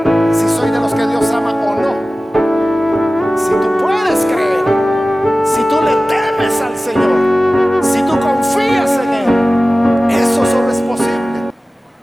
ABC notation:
X:1
M:4/4
L:1/8
Q:1/4=104
K:Glyd
V:1 name="Duduk"
E2 C C C3 z | E3 F3 E F | G2 A4- A z | F3 C C4 |
^A,6 z2 |]
V:2 name="Upright piano"
[A,CEB]2 [A,CEA] [A,CEA] [A,CEA]2 [A,CEF]2 | [A,DGA]2 [A,DGA] [A,DGA] [G,A,DA]2 [A,DGB]2 | [A,DGA]2 [A,DGA] [A,DGA] [A,DGB]2 [A,DGA]2 | [^A,CF^A]2 [A,CFA] [A,CFA] [A,CFc]2 [A,CFc]2 |
[^A,CF^A]2 [A,CFc] [A,CFA] [A,CFc]2 [A,CFA]2 |]
V:3 name="Upright piano" clef=bass
[A,,,A,,]8 | [G,,,G,,]8 | [G,,,G,,]8 | [F,,,F,,]8 |
[F,,,F,,]8 |]